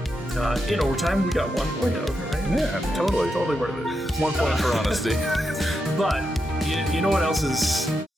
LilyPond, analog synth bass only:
\new Staff \with { instrumentName = "Analog synth bass" } { \clef bass \time 4/4 \key ees \lydian \tempo 4 = 119 f,,16 r16 f,,16 f,,16 f,,16 r16 f,,16 r16 f,,16 r16 f,16 r16 f,,16 r16 f,16 r16 | f,,16 r16 f,,16 f,,16 f,,16 r16 f,,16 r2 r16 | ees,16 r16 ees,16 ees,16 ees,16 r16 ees,16 r16 ees,16 r16 ees16 r16 ees,16 r16 ees16 r16 | ees,16 r16 ees,16 ees,16 ees,16 r16 ees,16 r16 ees,16 r16 ees16 r16 ees,16 r16 ees16 r16 | }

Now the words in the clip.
Uh, in overtime, we got one point out of it, right? Yeah, totally. Totally worth it. one point for Uh, honesty. But you, you know what else is